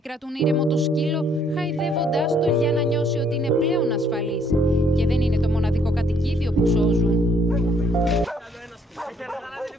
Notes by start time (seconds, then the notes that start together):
0.40 D#3 D#4 G4 A#4
0.44 D5
1.79 D5 G5
1.96 C5 F5
2.14 A#4 D#5
2.31 F4 A#4
2.46 A#2 F4 G#4 A#4 D5
3.48 C3 D#4 G4 A#4 C5
3.55 E4
4.50 F1 D#4 F4 G#4
4.55 C5
6.56 A#1 A#2 D4 F4 G#4
6.61 A#4
7.94 C5 F5
8.12 G#4 D5